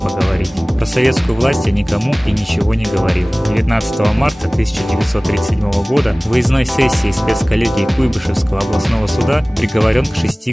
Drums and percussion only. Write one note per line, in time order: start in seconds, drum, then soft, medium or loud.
0.09 closed hi-hat medium
0.09 cabasa soft
0.21 kick loud
0.21 snare loud
0.21 closed hi-hat medium
0.21 cabasa soft
0.33 closed hi-hat soft
0.45 open hi-hat medium
0.45 cabasa medium
0.57 closed hi-hat medium
0.57 cabasa soft
0.69 kick loud
0.69 closed hi-hat medium
0.69 cabasa soft
0.81 closed hi-hat soft
0.93 finger snap medium
0.93 open hi-hat loud
0.93 cabasa medium
1.05 closed hi-hat medium
1.05 cabasa soft
1.17 kick loud
1.17 snare loud
1.17 closed hi-hat medium
1.17 cabasa soft
1.29 closed hi-hat soft
1.41 open hi-hat medium
1.41 cabasa medium
1.53 finger snap medium
1.53 closed hi-hat medium
1.53 cabasa soft
1.64 kick loud
1.64 closed hi-hat medium
1.64 cabasa soft
1.77 closed hi-hat soft
1.88 open hi-hat loud
1.88 cabasa medium
2.01 closed hi-hat soft
2.01 cabasa soft
2.13 kick loud
2.13 snare loud
2.13 closed hi-hat soft
2.13 cabasa soft
2.25 closed hi-hat soft
2.37 open hi-hat medium
2.37 cabasa medium
2.49 closed hi-hat soft
2.49 cabasa soft
2.61 kick loud
2.61 closed hi-hat medium
2.61 cabasa soft
2.73 closed hi-hat soft
2.85 finger snap medium
2.85 open hi-hat loud
2.85 cabasa medium
2.97 closed hi-hat soft
2.97 cabasa soft
3.09 kick loud
3.09 snare loud
3.09 closed hi-hat soft
3.09 cabasa soft
3.21 closed hi-hat soft
3.33 open hi-hat medium
3.33 cabasa medium
3.45 finger snap medium
3.45 closed hi-hat soft
3.45 cabasa soft
3.57 kick loud
3.57 closed hi-hat soft
3.57 cabasa soft
3.69 closed hi-hat soft
3.81 open hi-hat loud
3.81 cabasa medium
3.93 closed hi-hat soft
3.93 cabasa soft
4.05 kick loud
4.05 snare loud
4.05 closed hi-hat soft
4.05 cabasa soft
4.17 closed hi-hat soft
4.29 open hi-hat medium
4.29 cabasa medium
4.41 closed hi-hat soft
4.41 cabasa soft
4.53 kick loud
4.53 closed hi-hat soft
4.53 cabasa soft
4.65 closed hi-hat soft
4.77 finger snap medium
4.77 snare medium
4.77 open hi-hat loud
4.77 cabasa medium
4.89 closed hi-hat soft
4.89 cabasa soft
5.01 kick loud
5.01 snare loud
5.01 closed hi-hat soft
5.01 cabasa soft
5.13 closed hi-hat soft
5.25 open hi-hat medium
5.25 cabasa medium
5.37 finger snap medium
5.37 closed hi-hat soft
5.37 cabasa soft
5.48 kick loud
5.48 closed hi-hat soft
5.48 cabasa soft
5.61 closed hi-hat soft
5.73 open hi-hat loud
5.73 cabasa medium
5.85 closed hi-hat soft
5.85 cabasa soft
5.97 kick loud
5.97 snare loud
5.97 closed hi-hat soft
5.97 cabasa soft
6.09 closed hi-hat soft
6.21 open hi-hat medium
6.21 cabasa medium
6.33 closed hi-hat soft
6.33 cabasa soft
6.45 kick loud
6.45 closed hi-hat soft
6.45 cabasa soft
6.57 closed hi-hat soft
6.69 finger snap medium
6.69 open hi-hat loud
6.69 cabasa medium
6.81 closed hi-hat soft
6.81 cabasa soft
6.93 kick loud
6.93 snare loud
6.93 closed hi-hat soft
6.93 cabasa soft
7.05 closed hi-hat soft
7.17 open hi-hat medium
7.17 cabasa medium
7.29 finger snap medium
7.29 closed hi-hat soft
7.29 cabasa soft
7.41 kick loud
7.41 closed hi-hat soft
7.41 cabasa soft
7.53 closed hi-hat soft
7.65 open hi-hat loud
7.65 cabasa medium
7.77 closed hi-hat soft
7.77 cabasa soft
7.89 kick loud
7.89 snare loud
7.89 closed hi-hat soft
7.89 cabasa soft
8.01 closed hi-hat soft
8.13 open hi-hat medium
8.13 cabasa medium
8.25 closed hi-hat soft
8.25 cabasa soft
8.37 kick loud
8.37 closed hi-hat medium
8.37 cabasa soft
8.49 closed hi-hat soft
8.61 finger snap medium
8.61 open hi-hat loud
8.61 cabasa medium
8.73 closed hi-hat soft
8.73 cabasa soft
8.85 kick loud
8.85 snare loud
8.85 closed hi-hat medium
8.85 cabasa soft
8.97 closed hi-hat soft
9.09 open hi-hat medium
9.09 cabasa medium
9.21 finger snap medium
9.21 closed hi-hat soft
9.21 cabasa soft
9.32 kick loud
9.32 closed hi-hat soft
9.32 cabasa soft
9.45 closed hi-hat soft
9.57 open hi-hat loud
9.57 cabasa medium
9.69 closed hi-hat soft
9.69 cabasa soft
9.80 kick loud
9.80 snare loud
9.80 closed hi-hat soft
9.80 cabasa soft
9.93 closed hi-hat soft
10.05 open hi-hat medium
10.05 cabasa medium
10.17 closed hi-hat soft
10.17 cabasa soft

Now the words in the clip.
поговорить. Про советскую власть я никому и ничего не говорил. 19 марта 1937 года в выездной сессии спецколлегии Куйбышевского областного суда приговорен к шести